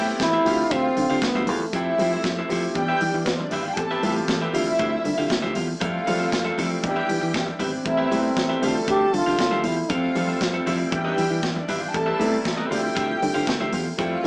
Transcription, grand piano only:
0.00 0.45 A3 medium
0.00 0.47 B3 medium
0.00 0.45 C4 medium
0.00 0.48 E4 medium
0.00 0.46 G4 loud
0.45 1.36 F3 medium
0.45 1.36 A3 medium
0.45 1.36 C4 medium
0.45 1.36 F4 medium
0.45 1.37 G4 medium
1.73 1.96 F3 medium
1.73 1.96 A3 medium
1.73 1.96 C4 medium
1.73 1.96 E4 medium
1.73 1.96 G4 medium
1.98 2.44 F3 medium
1.98 2.44 A3 medium
1.98 2.44 C4 medium
1.98 2.45 E4 medium
1.98 2.45 G4 medium
2.49 2.75 F3 medium
2.49 2.75 A3 medium
2.49 2.75 C4 medium
2.49 2.75 E4 medium
2.49 2.74 G4 medium
2.74 3.66 E3 medium
2.74 3.66 G3 medium
2.74 3.66 B3 medium
2.74 3.66 D4 medium
2.74 3.66 G4 medium
3.76 3.99 E3 medium
3.76 4.00 A3 medium
3.76 4.00 B3 medium
3.76 4.00 C4 medium
3.76 4.00 G4 medium
4.02 4.48 E3 medium
4.02 4.48 A3 medium
4.02 4.48 B3 medium
4.02 4.48 C4 medium
4.02 4.09 F4 medium
4.10 4.52 G4 loud
4.53 5.44 F3 loud
4.53 5.45 G3 medium
4.53 5.45 A3 medium
4.53 5.45 C4 medium
4.53 5.45 E4 loud
5.81 6.04 F3 medium
5.81 6.04 G3 medium
5.81 6.04 A3 medium
5.81 6.04 C4 medium
5.81 6.05 E4 medium
6.06 6.52 F3 medium
6.06 6.52 G3 medium
6.06 6.52 A3 medium
6.06 6.53 C4 medium
6.06 6.53 F4 loud
6.57 6.83 F3 medium
6.57 6.82 G3 medium
6.57 6.83 A3 medium
6.57 6.84 C4 medium
6.57 6.84 E4 medium
6.83 7.74 E3 medium
6.83 7.74 G3 medium
6.83 7.74 B3 medium
6.83 7.75 D4 medium
6.83 6.90 D#4 medium
6.90 7.78 E4 loud
7.85 8.08 C3 medium
7.85 8.09 G3 medium
7.85 8.09 A3 medium
7.85 8.09 B3 medium
7.85 8.09 E4 medium
8.10 8.17 B2 medium
8.10 8.57 G3 medium
8.10 8.57 A3 medium
8.10 8.57 E4 medium
8.10 8.57 B4 medium
8.16 8.59 C3 medium
8.61 8.68 E3 medium
8.61 9.53 G3 medium
8.61 9.53 A3 medium
8.61 9.53 C4 medium
8.61 9.53 E5 loud
8.67 9.56 F3 medium
9.89 10.13 F3 medium
9.89 10.13 G3 medium
9.89 10.13 A3 medium
9.89 10.13 C4 medium
9.89 10.13 E4 medium
10.14 10.60 F3 medium
10.14 10.61 G3 medium
10.14 10.61 A3 medium
10.14 10.61 C4 medium
10.14 10.61 F4 medium
10.66 10.92 F3 medium
10.66 10.90 G3 medium
10.66 10.92 A3 medium
10.66 10.93 C4 medium
10.66 10.91 E4 loud
10.91 11.83 E3 medium
10.91 11.83 G3 medium
10.91 11.83 B3 medium
10.91 11.83 D4 medium
10.91 11.83 E4 medium
11.93 12.16 C3 medium
11.93 12.17 G3 medium
11.93 12.17 A3 medium
11.93 12.17 B3 medium
11.93 12.17 E4 medium
12.19 12.65 C3 loud
12.19 12.65 G3 medium
12.19 12.65 A3 medium
12.19 12.65 B3 medium
12.19 12.66 E4 loud
12.70 13.61 F3 medium
12.70 13.61 G3 medium
12.70 13.62 A3 medium
12.70 13.62 C4 medium
12.70 12.77 D4 medium
12.77 13.65 E4 loud
13.97 14.21 F3 medium
13.97 14.21 G3 medium
13.97 14.21 A3 medium
13.97 14.21 C4 medium
13.97 14.21 E4 medium
14.23 14.26 F3 medium
14.23 14.26 G3 medium

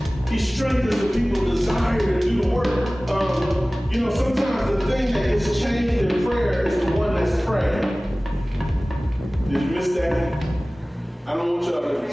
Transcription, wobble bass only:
0.06 0.90 B1 medium
1.13 1.98 F#1 loud
2.00 2.63 B1 loud
2.64 3.49 B1 loud
3.51 4.36 B1 loud
4.59 5.44 F#1 loud
5.45 6.08 B1 loud
6.32 6.95 B1 loud
6.96 7.81 B1 loud
8.04 8.89 F#1 loud
8.90 9.54 B1 loud
9.98 10.40 B1 medium
10.41 10.61 B1 medium

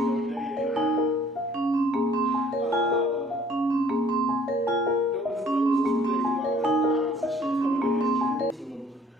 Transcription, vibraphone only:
0.57 0.82 A#4 soft
0.76 1.01 D#4 medium
1.54 1.80 C#4 medium
1.74 1.99 C4 soft
2.13 2.39 C4 medium
2.53 2.78 A#4 medium
2.72 2.98 F4 medium
3.50 3.76 C#4 medium
3.70 3.96 C4 soft
4.09 4.35 C4 medium
4.48 4.74 A#4 medium
4.68 4.93 F4 medium
5.46 5.72 C#4 medium
5.66 5.91 C4 soft
6.05 6.31 C4 medium
6.45 6.70 A#4 soft
6.65 6.90 D#4 medium
7.42 7.68 C#4 medium
7.61 7.87 C4 soft
8.01 8.27 C4 medium
8.40 8.50 A#4 medium

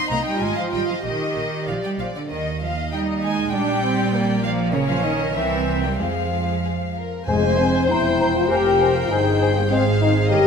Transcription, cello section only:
0.11 0.17 A#3 medium
0.27 0.42 G3 medium
0.42 0.57 G#3 medium
0.58 0.73 F3 medium
0.73 0.80 G3 medium
0.90 0.96 F3 medium
1.05 1.66 D#3 medium
1.68 1.84 F3 medium
1.85 2.00 G3 medium
2.00 2.15 F3 medium
2.16 2.31 D3 medium
2.30 2.61 D#3 medium
2.61 2.69 F3 medium
2.93 3.23 G3 medium
3.24 3.55 G#3 medium
3.55 4.44 G3 medium
4.44 4.74 F3 medium
4.74 4.89 C#3 medium
4.90 5.05 F3 medium
5.04 5.35 D#3 medium
5.36 5.82 E3 medium
5.84 6.00 G3 medium
5.99 6.96 F3 medium
7.28 7.86 F2 medium
7.90 8.49 E2 medium
8.51 9.11 F2 medium
9.11 9.70 G2 medium
9.71 10.30 G#2 medium
10.31 10.46 G2 medium

